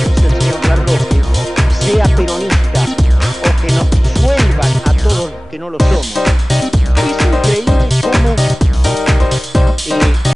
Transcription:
Already playing: string section C4 F4 A#4 D#5
0.06 kick, closed hi-hat, tambourine
0.17 acid bass C2, kick, closed hi-hat, tambourine
0.29 acid bass C3, closed hi-hat
0.40 acid bass C3, open hi-hat, tambourine
0.53 closed hi-hat, tambourine
0.64 acid bass C3, kick, clap, closed hi-hat, tambourine
0.76 acid bass D#3, closed hi-hat
0.87 acid bass C3, open hi-hat, tambourine
0.99 acid bass C3, closed hi-hat, tambourine
1.11 acid bass C2, kick, closed hi-hat, tambourine
1.23 open hi-hat, tambourine
1.34 acid bass C3, open hi-hat, tambourine
1.47 closed hi-hat, tambourine
1.57 acid bass C3, kick, clap, closed hi-hat, tambourine
1.70 acid bass C2, closed hi-hat, tambourine
1.81 acid bass C3, open hi-hat, tambourine
1.94 kick
2.04 acid bass C3, kick, closed hi-hat, tambourine
2.17 acid bass C4, closed hi-hat
2.28 open hi-hat, tambourine
2.40 closed hi-hat, tambourine
2.51 acid bass C2, kick, clap, closed hi-hat, tambourine
2.64 closed hi-hat
2.75 acid bass C3, open hi-hat, tambourine
2.87 acid bass C4, closed hi-hat, tambourine
2.98 acid bass C2, kick, closed hi-hat, tambourine
3.10 closed hi-hat, tambourine
3.21 acid bass C3, clap, open hi-hat, tambourine
3.34 closed hi-hat, tambourine
3.45 kick, clap, closed hi-hat, tambourine
3.58 closed hi-hat, tambourine
3.69 acid bass C3, open hi-hat, tambourine
3.81 kick, closed hi-hat, tambourine
3.92 acid bass C2, kick, closed hi-hat, tambourine
4.04 acid bass C3, closed hi-hat, tambourine
4.16 acid bass C3, kick, open hi-hat, tambourine
4.28 closed hi-hat, tambourine
4.39 acid bass C3, kick, clap, closed hi-hat, tambourine
4.51 acid bass D#3, closed hi-hat
4.62 acid bass C3, open hi-hat, tambourine
4.75 acid bass C3, closed hi-hat, tambourine
4.86 acid bass C2, kick, closed hi-hat, tambourine
4.98 open hi-hat, tambourine
5.09 acid bass C3, open hi-hat, tambourine
5.22 closed hi-hat, tambourine
5.80 acid bass C3, grand piano G3 D#4 C5, kick, closed hi-hat, tambourine, crash
5.92 acid bass C4, tambourine
6.02 open hi-hat, tambourine
6.15 grand piano G3 D#4 C5, closed hi-hat, tambourine
6.26 acid bass C2, kick, clap, closed hi-hat, tambourine
6.39 closed hi-hat, tambourine
6.50 acid bass C3, grand piano G3 D#4 D#5, open hi-hat, tambourine
6.62 acid bass C4, closed hi-hat, tambourine
6.73 acid bass C2, kick, closed hi-hat, tambourine
6.86 closed hi-hat
6.96 acid bass C3, grand piano G3 D#4 A#4, clap, open hi-hat, tambourine
7.09 closed hi-hat, tambourine
7.20 kick, clap, closed hi-hat, tambourine
7.33 grand piano G3 D#4 C5, closed hi-hat, tambourine
7.44 acid bass C3, open hi-hat, tambourine
7.56 closed hi-hat, tambourine
7.67 acid bass C2, grand piano G3 D#4 C5, kick, closed hi-hat, tambourine
7.79 acid bass C3, tambourine
7.91 acid bass C3, open hi-hat, tambourine
8.02 grand piano G3 D#4 C5, closed hi-hat, tambourine
8.14 acid bass C3, kick, clap, closed hi-hat, tambourine
8.26 acid bass D#3, closed hi-hat, tambourine
8.38 acid bass C3, grand piano G3 D#4 D#5, open hi-hat, tambourine
8.50 acid bass C3, closed hi-hat, tambourine
8.61 acid bass C2, kick, closed hi-hat, tambourine
8.73 open hi-hat
8.84 acid bass C3, grand piano G3 D#4 A#4, open hi-hat, tambourine
8.97 closed hi-hat, tambourine
9.07 acid bass C3, kick, clap, closed hi-hat, tambourine
9.20 acid bass C2, grand piano G3 D#4 C5, closed hi-hat, tambourine
9.31 acid bass C3, open hi-hat, tambourine
9.44 closed hi-hat, tambourine
9.55 acid bass C3, grand piano G3 D#4 C5, kick, closed hi-hat, tambourine
9.67 acid bass C4, tambourine
9.78 open hi-hat, tambourine
9.90 grand piano G3 D#4 C5, closed hi-hat, tambourine
10.01 acid bass C2, kick, clap, closed hi-hat, tambourine
10.14 closed hi-hat, tambourine
10.25 acid bass C3, grand piano G3 D#4 D#5, open hi-hat, tambourine

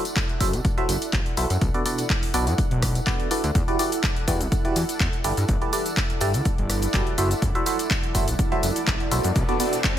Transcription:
Already playing: ambient pad E4 A4 D5 F#5
0.05 closed hi-hat, tambourine
0.16 kick, clap, closed hi-hat, tambourine
0.29 closed hi-hat
0.40 analog synth bass F#1, fm electric piano F#3 E4 F#4 A4 C5 E5, kick, open hi-hat, tambourine
0.53 analog synth bass C2, closed hi-hat, tambourine
0.65 kick, closed hi-hat, tambourine
0.78 fm electric piano F#3 E4 F#4 A4 C5 E5, closed hi-hat
0.89 analog synth bass F#1, open hi-hat, tambourine
1.02 closed hi-hat, tambourine
1.13 analog synth bass F#1, kick, clap, closed hi-hat
1.26 closed hi-hat
1.37 analog synth bass B1, fm electric piano E4 F#4 A4 C5 E5, open hi-hat, tambourine
1.50 analog synth bass F#2, closed hi-hat, tambourine
1.61 analog synth bass B1, kick, closed hi-hat, tambourine
1.74 fm electric piano B2 D4 F#4 A4 B4 D5, closed hi-hat
1.86 fm electric piano B2 D4 F#4 A4 B4 D5, open hi-hat, tambourine
1.98 closed hi-hat, tambourine
2.10 kick, clap, closed hi-hat
2.23 open hi-hat
2.34 analog synth bass B1, fm electric piano B2 D4 F#4 A4 B4 D5, open hi-hat, tambourine
2.47 analog synth bass F#2, closed hi-hat, tambourine
2.58 kick, closed hi-hat, tambourine
2.71 analog synth bass B1, closed hi-hat
2.82 kick, cross-stick, open hi-hat, tambourine
2.95 closed hi-hat, tambourine
3.06 fm electric piano B2 D4 F#4 A4 B4 D5, kick, clap, closed hi-hat, tambourine
3.20 closed hi-hat
3.31 fm electric piano E3 D4 F#4 A4 B4 D5, open hi-hat, tambourine
3.44 analog synth bass D2, closed hi-hat, tambourine
3.55 analog synth bass E2, kick, closed hi-hat, tambourine, shaker
3.68 fm electric piano E3 E4 F#4 G4 B4 D5, closed hi-hat
3.79 fm electric piano E3 E4 F#4 G4 B4 D5, open hi-hat, tambourine, shaker
3.92 closed hi-hat, tambourine, shaker
4.03 kick, clap, closed hi-hat, tambourine, shaker
4.16 closed hi-hat
4.28 analog synth bass E2, fm electric piano E3 E4 F#4 G4 B4 D5, kick, open hi-hat, tambourine, shaker
4.41 analog synth bass B1, closed hi-hat, tambourine, shaker
4.52 kick, closed hi-hat, tambourine, shaker
4.65 fm electric piano E3 E4 F#4 G4 B4 D5, closed hi-hat
4.76 analog synth bass E2, open hi-hat, tambourine, shaker
4.89 closed hi-hat, tambourine, shaker
5.00 analog synth bass E2, kick, clap, closed hi-hat, shaker
5.13 closed hi-hat
5.24 analog synth bass G1, fm electric piano G3 E4 G4 A4 B4 D5, open hi-hat, tambourine, shaker
5.37 analog synth bass G2, closed hi-hat, tambourine, shaker
5.48 analog synth bass G1, kick, closed hi-hat, tambourine, shaker
5.62 fm electric piano G3 E4 G4 A4 B4 D5, closed hi-hat
5.73 fm electric piano G3 E4 G4 A4 B4 D5, open hi-hat, tambourine, shaker
5.85 closed hi-hat, tambourine, shaker
5.97 kick, clap, closed hi-hat, shaker
6.10 closed hi-hat
6.21 analog synth bass G1, fm electric piano G3 E4 G4 A4 B4 D5, open hi-hat, tambourine, shaker
6.33 analog synth bass D2, closed hi-hat, tambourine, shaker
6.45 kick, closed hi-hat, tambourine, shaker
6.58 analog synth bass G1, closed hi-hat
6.70 cross-stick, open hi-hat, tambourine, shaker
6.82 closed hi-hat, tambourine, shaker
6.94 analog synth bass G1, fm electric piano F#3 E4 G4 A4 B4 D5, kick, clap, closed hi-hat, shaker
7.07 closed hi-hat
7.18 analog synth bass F#1, fm electric piano F#3 E4 F#4 A4 C5 E5, open hi-hat, tambourine, shaker
7.31 closed hi-hat, tambourine, shaker
7.42 analog synth bass F#1, kick, closed hi-hat, riser, shaker
7.55 fm electric piano F#3 E4 F#4 A4 C5 E5, closed hi-hat
7.66 fm electric piano F#3 E4 F#4 A4 C5 E5, open hi-hat, tambourine, shaker
7.79 closed hi-hat, tambourine, shaker
7.90 kick, clap, closed hi-hat, tambourine, shaker
8.03 closed hi-hat
8.15 analog synth bass F#1, fm electric piano F#3 E4 F#4 A4 C5 E5, kick, open hi-hat, tambourine, shaker
8.28 analog synth bass C2, closed hi-hat, tambourine, shaker
8.39 kick, closed hi-hat, tambourine, shaker
8.52 fm electric piano F#3 E4 F#4 A4 C5 E5, closed hi-hat
8.63 analog synth bass F#1, open hi-hat, tambourine, shaker
8.76 closed hi-hat, tambourine, shaker
8.87 analog synth bass F#1, kick, clap, closed hi-hat, tambourine, shaker
9.00 closed hi-hat
9.11 analog synth bass B1, fm electric piano E4 F#4 A4 C5 E5, open hi-hat, tambourine, shaker
9.23 analog synth bass F#2, closed hi-hat, tambourine, shaker
9.35 analog synth bass B1, kick, closed hi-hat, tambourine, shaker
9.49 fm electric piano B2 D4 F#4 A4 B4 D5, closed hi-hat
9.60 fm electric piano B2 D4 F#4 A4 B4 D5, open hi-hat, tambourine, shaker
9.73 closed hi-hat, tambourine, shaker
9.84 kick, clap, closed hi-hat, tambourine, shaker

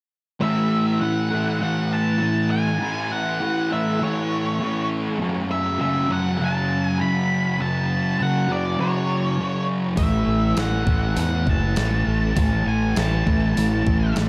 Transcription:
0.40 distorted electric guitar A2 E3 A3, lead electric guitar E5
1.00 distorted electric guitar A2 E3 A3, lead electric guitar F#5
1.30 distorted electric guitar E3 A3
1.59 distorted electric guitar A2 E3 A3
1.63 lead electric guitar F#5
1.93 lead electric guitar A5
2.18 distorted electric guitar A2 E3 A3
2.51 lead electric guitar G#5
2.79 distorted electric guitar A2 E3 A3
3.12 lead electric guitar F#5
3.40 distorted electric guitar A2 E3 A3
3.70 distorted electric guitar E3 A3, lead electric guitar E5
3.99 distorted electric guitar A2 E3 A3, lead electric guitar C#5
4.59 distorted electric guitar A2 E3 A3
5.18 distorted electric guitar F#2 C#3 F#3
5.51 lead electric guitar E5
5.79 distorted electric guitar F#2 C#3 F#3, lead electric guitar E5
6.08 distorted electric guitar C#3 F#3
6.12 lead electric guitar F#5
6.38 distorted electric guitar F#2 C#3 F#3
6.44 lead electric guitar A5
6.86 lead electric guitar G#5
6.98 distorted electric guitar F#2 C#3 F#3, lead electric guitar B5
7.59 distorted electric guitar F#2 C#3 F#3, lead electric guitar A5
8.19 distorted electric guitar F#2 C#3 F#3, lead electric guitar F#5
8.47 distorted electric guitar C#3 F#3
8.52 lead electric guitar D5
8.78 distorted electric guitar F#2 C#3 F#3, lead electric guitar C#5
9.38 distorted electric guitar F#2 C#3 F#3
9.96 fingered electric bass A1, distorted electric guitar A2 E3 A3, lead electric guitar E5, kick, open hi-hat
10.27 fingered electric bass A1
10.56 fingered electric bass A1, distorted electric guitar A2 E3 A3, lead electric guitar F#5, snare, open hi-hat
10.85 fingered electric bass A1, distorted electric guitar E3 A3, kick
11.15 fingered electric bass E2, distorted electric guitar A2 E3 A3, open hi-hat
11.20 lead electric guitar F#5
11.47 fingered electric bass F#1, lead electric guitar A5, kick
11.76 fingered electric bass A1, distorted electric guitar A2 E3 A3, snare, open hi-hat
12.07 fingered electric bass A1
12.35 fingered electric bass A1, distorted electric guitar A2 E3 A3, lead electric guitar A5, kick, open hi-hat
12.67 fingered electric bass A1, lead electric guitar G#5
12.96 fingered electric bass A1, distorted electric guitar A2 E3 A3, lead electric guitar A5, snare, open hi-hat
13.27 fingered electric bass A1, distorted electric guitar E3 A3, kick
13.55 fingered electric bass A1, distorted electric guitar A2 E3 A3, open hi-hat
13.87 fingered electric bass A1, kick
14.15 fingered electric bass A1, distorted electric guitar A2 E3, snare, open hi-hat
14.19 distorted electric guitar A3

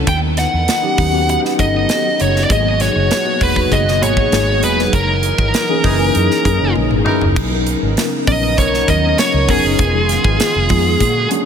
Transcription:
0.07 fingered electric bass D#2, analog synth pad D#3 B3 D#4, lead electric guitar G5, kick, closed hi-hat
0.37 lead electric guitar F#5, snare, closed hi-hat
0.54 fingered electric bass E2
0.68 snare, closed hi-hat
0.82 tine electric piano F#3 B3 C#4 D#4 G4
0.98 fingered electric bass D#2, kick, open hi-hat
1.12 tine electric piano B3 C#4 D#4 F#4 G4
1.29 lead electric guitar F#5, closed hi-hat
1.45 snare
1.57 fingered electric bass G1, tine electric piano F#3 B3 C#4 D#4 A4, lead electric guitar D#5, kick, closed hi-hat
1.89 snare, closed hi-hat
2.20 fingered electric bass F#1, lead electric guitar C#5, closed hi-hat
2.36 snare
2.44 lead electric guitar D5
2.49 fingered electric bass G#1, analog synth pad B2 F#3 G#3 F#4, tine electric piano F#3 A#3 B3 D#4 G#4, lead electric guitar D#5, kick, closed hi-hat
2.80 lead electric guitar C#5, snare, closed hi-hat
2.96 fingered electric bass F#1
3.11 snare, closed hi-hat
3.24 tine electric piano F#3 A#3 B3 D#4 F#4
3.41 fingered electric bass E1, lead electric guitar B4, kick, open hi-hat
3.56 kick
3.70 fingered electric bass F#1, tine electric piano F#3 A#3 B3 D#4 G#4, lead electric guitar D#5, kick, closed hi-hat
3.88 snare
4.01 fingered electric bass G#1, tine electric piano F#3 A#3 B3 D#4 G#4, lead electric guitar C#5, closed hi-hat
4.17 kick
4.32 fingered electric bass G#1, tine electric piano F#3 A#3 B3 D#4 G#4, snare, closed hi-hat
4.62 fingered electric bass E1, tine electric piano F#3 G#3 B3 D#4 G#4, lead electric guitar B4, closed hi-hat
4.79 snare
4.93 fingered electric bass F#1, analog synth pad E3 G#3 D#4, lead electric guitar A#4, kick, closed hi-hat
5.23 closed hi-hat
5.38 fingered electric bass G#1, kick
5.54 snare, closed hi-hat
5.69 tine electric piano E3 A#3 C#4 D#4 G#4
5.83 fingered electric bass F#1, horn section E3 D#4 G#4, kick, open hi-hat
5.98 tine electric piano E3 A#3 C#4 D#4 G#4
6.15 fingered electric bass F#2, closed hi-hat
6.31 snare
6.43 fingered electric bass F#2, tine electric piano E3 A#3 C#4 D#4 G#4, kick, closed hi-hat
6.61 fingered electric bass F#1
6.75 fingered electric bass A#1, high tom
6.91 fingered electric bass G#1, mid tom
7.05 horn section E3 D#4 A#4, mid tom
7.21 fingered electric bass F#1, floor tom
7.36 fingered electric bass B1, analog synth pad C#3 B3 D#4 A#4, kick, crash
7.50 tine electric piano F#3 B3 C#4 D#4 A#4
7.67 closed hi-hat
7.82 fingered electric bass G#1
7.97 snare, closed hi-hat
8.27 fingered electric bass A#1, tine electric piano F#3 B3 C#4 D#4 A#4, lead electric guitar D#5, kick, open hi-hat
8.58 fingered electric bass B1, lead electric guitar C#5, kick, closed hi-hat
8.74 snare
8.88 fingered electric bass D#2, tine electric piano F#3 B3 C#4 D#4 A#4, lead electric guitar D#5, kick, closed hi-hat
9.18 lead electric guitar C#5, snare, closed hi-hat
9.34 fingered electric bass C#2
9.48 fingered electric bass E1, tine electric piano F#3 B3 C#4 D#4 A#4, lead electric guitar G#4, kick, open hi-hat
9.64 fingered electric bass F#1
9.79 fingered electric bass F1, analog synth pad D#3 G#3 F4, kick, closed hi-hat
9.94 tine electric piano F3 G#3 B3 D#4 G#4
10.09 snare, closed hi-hat
10.24 fingered electric bass G#1, kick
10.40 snare, closed hi-hat
10.56 fingered electric bass F1
10.69 fingered electric bass F2, tine electric piano F3 G#3 B3 D#4 G#4, kick, open hi-hat
11.00 fingered electric bass A#2, analog synth pad D3 A#3 F#4, kick, closed hi-hat
11.30 tine electric piano F#3 A#3 C#4 D4 G#4, closed hi-hat

